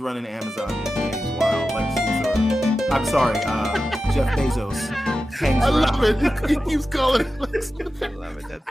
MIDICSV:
0, 0, Header, 1, 4, 480
1, 0, Start_track
1, 0, Key_signature, -2, "minor"
1, 0, Tempo, 277136
1, 1166, Time_signature, 4, 2, 24, 8
1, 5486, Tempo, 298805
1, 7406, Tempo, 344432
1, 8366, Tempo, 382897
1, 8846, Tempo, 398936
1, 12627, End_track
2, 0, Start_track
2, 0, Title_t, "Steel-string acoustic guitar"
2, 0, Program_c, 0, 25
2, 715, Note_on_c, 0, 74, 72
2, 961, Note_off_c, 0, 74, 0
2, 995, Note_on_c, 0, 72, 73
2, 1079, Note_off_c, 0, 72, 0
2, 1202, Note_on_c, 0, 70, 75
2, 1470, Note_off_c, 0, 70, 0
2, 1484, Note_on_c, 0, 74, 80
2, 1944, Note_off_c, 0, 74, 0
2, 1951, Note_on_c, 0, 78, 82
2, 2384, Note_off_c, 0, 78, 0
2, 2433, Note_on_c, 0, 76, 81
2, 2911, Note_off_c, 0, 76, 0
2, 2930, Note_on_c, 0, 79, 86
2, 3354, Note_off_c, 0, 79, 0
2, 3402, Note_on_c, 0, 77, 89
2, 3872, Note_off_c, 0, 77, 0
2, 3879, Note_on_c, 0, 75, 76
2, 4048, Note_off_c, 0, 75, 0
2, 4078, Note_on_c, 0, 74, 72
2, 4328, Note_on_c, 0, 72, 74
2, 4347, Note_off_c, 0, 74, 0
2, 4512, Note_off_c, 0, 72, 0
2, 4547, Note_on_c, 0, 74, 74
2, 4633, Note_off_c, 0, 74, 0
2, 4828, Note_on_c, 0, 72, 70
2, 5002, Note_off_c, 0, 72, 0
2, 5039, Note_on_c, 0, 70, 75
2, 5309, Note_off_c, 0, 70, 0
2, 5323, Note_on_c, 0, 74, 74
2, 5738, Note_off_c, 0, 74, 0
2, 5775, Note_on_c, 0, 77, 80
2, 5942, Note_off_c, 0, 77, 0
2, 5982, Note_on_c, 0, 74, 67
2, 6215, Note_off_c, 0, 74, 0
2, 6258, Note_on_c, 0, 77, 79
2, 6727, Note_off_c, 0, 77, 0
2, 6739, Note_on_c, 0, 79, 76
2, 8609, Note_off_c, 0, 79, 0
2, 8870, Note_on_c, 0, 79, 70
2, 12627, Note_off_c, 0, 79, 0
2, 12627, End_track
3, 0, Start_track
3, 0, Title_t, "Steel-string acoustic guitar"
3, 0, Program_c, 1, 25
3, 1173, Note_on_c, 1, 50, 54
3, 1177, Note_on_c, 1, 53, 59
3, 1185, Note_on_c, 1, 58, 55
3, 1186, Note_on_c, 1, 67, 56
3, 1188, Note_on_c, 1, 62, 60
3, 1492, Note_off_c, 1, 50, 0
3, 1494, Note_off_c, 1, 53, 0
3, 1498, Note_off_c, 1, 58, 0
3, 1499, Note_off_c, 1, 67, 0
3, 1500, Note_off_c, 1, 62, 0
3, 1654, Note_on_c, 1, 50, 72
3, 1656, Note_on_c, 1, 53, 79
3, 1657, Note_on_c, 1, 58, 80
3, 1666, Note_on_c, 1, 62, 80
3, 1670, Note_on_c, 1, 67, 88
3, 1829, Note_off_c, 1, 50, 0
3, 1830, Note_off_c, 1, 53, 0
3, 1831, Note_off_c, 1, 58, 0
3, 1836, Note_off_c, 1, 62, 0
3, 1837, Note_off_c, 1, 67, 0
3, 2113, Note_on_c, 1, 52, 55
3, 2126, Note_on_c, 1, 62, 57
3, 2127, Note_on_c, 1, 59, 62
3, 2135, Note_on_c, 1, 68, 54
3, 2441, Note_off_c, 1, 52, 0
3, 2447, Note_off_c, 1, 62, 0
3, 2448, Note_off_c, 1, 59, 0
3, 2452, Note_off_c, 1, 68, 0
3, 2610, Note_on_c, 1, 52, 61
3, 2617, Note_on_c, 1, 59, 71
3, 2619, Note_on_c, 1, 62, 76
3, 2634, Note_on_c, 1, 68, 72
3, 2786, Note_off_c, 1, 52, 0
3, 2790, Note_off_c, 1, 59, 0
3, 2791, Note_off_c, 1, 62, 0
3, 2799, Note_off_c, 1, 68, 0
3, 3092, Note_on_c, 1, 51, 60
3, 3097, Note_on_c, 1, 55, 58
3, 3102, Note_on_c, 1, 60, 63
3, 3110, Note_on_c, 1, 67, 56
3, 3116, Note_on_c, 1, 69, 60
3, 3410, Note_off_c, 1, 51, 0
3, 3413, Note_off_c, 1, 55, 0
3, 3415, Note_off_c, 1, 60, 0
3, 3419, Note_off_c, 1, 67, 0
3, 3422, Note_off_c, 1, 69, 0
3, 3574, Note_on_c, 1, 51, 79
3, 3581, Note_on_c, 1, 60, 83
3, 3582, Note_on_c, 1, 55, 84
3, 3584, Note_on_c, 1, 67, 81
3, 3589, Note_on_c, 1, 69, 94
3, 3748, Note_off_c, 1, 51, 0
3, 3752, Note_off_c, 1, 55, 0
3, 3752, Note_off_c, 1, 60, 0
3, 3753, Note_off_c, 1, 67, 0
3, 3755, Note_off_c, 1, 69, 0
3, 4039, Note_on_c, 1, 50, 59
3, 4048, Note_on_c, 1, 57, 60
3, 4054, Note_on_c, 1, 60, 58
3, 4057, Note_on_c, 1, 66, 61
3, 4062, Note_on_c, 1, 69, 70
3, 4363, Note_off_c, 1, 50, 0
3, 4368, Note_off_c, 1, 57, 0
3, 4371, Note_off_c, 1, 60, 0
3, 4372, Note_off_c, 1, 66, 0
3, 4375, Note_off_c, 1, 69, 0
3, 4541, Note_on_c, 1, 50, 65
3, 4541, Note_on_c, 1, 57, 81
3, 4547, Note_on_c, 1, 60, 73
3, 4553, Note_on_c, 1, 66, 72
3, 4557, Note_on_c, 1, 69, 84
3, 4711, Note_off_c, 1, 50, 0
3, 4712, Note_off_c, 1, 57, 0
3, 4714, Note_off_c, 1, 60, 0
3, 4717, Note_off_c, 1, 66, 0
3, 4720, Note_off_c, 1, 69, 0
3, 5020, Note_on_c, 1, 50, 55
3, 5030, Note_on_c, 1, 58, 63
3, 5032, Note_on_c, 1, 53, 57
3, 5035, Note_on_c, 1, 62, 60
3, 5042, Note_on_c, 1, 67, 62
3, 5335, Note_off_c, 1, 50, 0
3, 5340, Note_off_c, 1, 58, 0
3, 5341, Note_off_c, 1, 53, 0
3, 5343, Note_off_c, 1, 62, 0
3, 5346, Note_off_c, 1, 67, 0
3, 5498, Note_on_c, 1, 50, 82
3, 5506, Note_on_c, 1, 53, 78
3, 5507, Note_on_c, 1, 58, 81
3, 5512, Note_on_c, 1, 62, 92
3, 5516, Note_on_c, 1, 67, 92
3, 5661, Note_off_c, 1, 50, 0
3, 5666, Note_off_c, 1, 53, 0
3, 5666, Note_off_c, 1, 58, 0
3, 5668, Note_off_c, 1, 62, 0
3, 5671, Note_off_c, 1, 67, 0
3, 5965, Note_on_c, 1, 50, 57
3, 5965, Note_on_c, 1, 53, 59
3, 5971, Note_on_c, 1, 58, 56
3, 5975, Note_on_c, 1, 62, 63
3, 5983, Note_on_c, 1, 67, 63
3, 6267, Note_off_c, 1, 50, 0
3, 6267, Note_off_c, 1, 53, 0
3, 6270, Note_off_c, 1, 58, 0
3, 6272, Note_off_c, 1, 62, 0
3, 6276, Note_off_c, 1, 67, 0
3, 6418, Note_on_c, 1, 50, 68
3, 6427, Note_on_c, 1, 53, 76
3, 6433, Note_on_c, 1, 58, 76
3, 6435, Note_on_c, 1, 67, 83
3, 6436, Note_on_c, 1, 62, 81
3, 6594, Note_off_c, 1, 50, 0
3, 6598, Note_off_c, 1, 53, 0
3, 6601, Note_off_c, 1, 58, 0
3, 6603, Note_off_c, 1, 62, 0
3, 6603, Note_off_c, 1, 67, 0
3, 6905, Note_on_c, 1, 50, 63
3, 6906, Note_on_c, 1, 53, 54
3, 6910, Note_on_c, 1, 58, 61
3, 6921, Note_on_c, 1, 62, 67
3, 6922, Note_on_c, 1, 67, 63
3, 7240, Note_off_c, 1, 50, 0
3, 7241, Note_off_c, 1, 53, 0
3, 7243, Note_off_c, 1, 58, 0
3, 7248, Note_off_c, 1, 62, 0
3, 7249, Note_off_c, 1, 67, 0
3, 7413, Note_on_c, 1, 50, 81
3, 7416, Note_on_c, 1, 53, 74
3, 7425, Note_on_c, 1, 58, 82
3, 7427, Note_on_c, 1, 62, 94
3, 7433, Note_on_c, 1, 67, 89
3, 7580, Note_off_c, 1, 50, 0
3, 7582, Note_off_c, 1, 53, 0
3, 7587, Note_off_c, 1, 58, 0
3, 7587, Note_off_c, 1, 62, 0
3, 7590, Note_off_c, 1, 67, 0
3, 7877, Note_on_c, 1, 50, 61
3, 7882, Note_on_c, 1, 53, 53
3, 7882, Note_on_c, 1, 58, 58
3, 7887, Note_on_c, 1, 67, 60
3, 7888, Note_on_c, 1, 62, 57
3, 8203, Note_off_c, 1, 50, 0
3, 8206, Note_off_c, 1, 53, 0
3, 8206, Note_off_c, 1, 58, 0
3, 8209, Note_off_c, 1, 62, 0
3, 8209, Note_off_c, 1, 67, 0
3, 8375, Note_on_c, 1, 50, 71
3, 8378, Note_on_c, 1, 58, 72
3, 8379, Note_on_c, 1, 53, 75
3, 8390, Note_on_c, 1, 62, 76
3, 8391, Note_on_c, 1, 67, 74
3, 8546, Note_off_c, 1, 50, 0
3, 8547, Note_off_c, 1, 58, 0
3, 8548, Note_off_c, 1, 53, 0
3, 8554, Note_off_c, 1, 62, 0
3, 8554, Note_off_c, 1, 67, 0
3, 8852, Note_on_c, 1, 43, 69
3, 8862, Note_on_c, 1, 50, 72
3, 8875, Note_on_c, 1, 53, 79
3, 8882, Note_on_c, 1, 58, 75
3, 8889, Note_on_c, 1, 62, 76
3, 8892, Note_on_c, 1, 67, 83
3, 12627, Note_off_c, 1, 43, 0
3, 12627, Note_off_c, 1, 50, 0
3, 12627, Note_off_c, 1, 53, 0
3, 12627, Note_off_c, 1, 58, 0
3, 12627, Note_off_c, 1, 62, 0
3, 12627, Note_off_c, 1, 67, 0
3, 12627, End_track
4, 0, Start_track
4, 0, Title_t, "Upright bass"
4, 0, Program_c, 2, 32
4, 1150, Note_on_c, 2, 31, 73
4, 1923, Note_off_c, 2, 31, 0
4, 2104, Note_on_c, 2, 28, 72
4, 2879, Note_off_c, 2, 28, 0
4, 3064, Note_on_c, 2, 33, 74
4, 3839, Note_off_c, 2, 33, 0
4, 4036, Note_on_c, 2, 38, 79
4, 4806, Note_off_c, 2, 38, 0
4, 4990, Note_on_c, 2, 31, 81
4, 5754, Note_off_c, 2, 31, 0
4, 5931, Note_on_c, 2, 38, 66
4, 6699, Note_off_c, 2, 38, 0
4, 6885, Note_on_c, 2, 31, 85
4, 7683, Note_off_c, 2, 31, 0
4, 7861, Note_on_c, 2, 38, 72
4, 8656, Note_off_c, 2, 38, 0
4, 8839, Note_on_c, 2, 31, 76
4, 12627, Note_off_c, 2, 31, 0
4, 12627, End_track
0, 0, End_of_file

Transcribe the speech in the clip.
running Amazon these days while Lex Luthor I'm sorry, uh, Jeff Bezos hangs I around. love it. He keeps calling it Lex Luthor. I love it. That's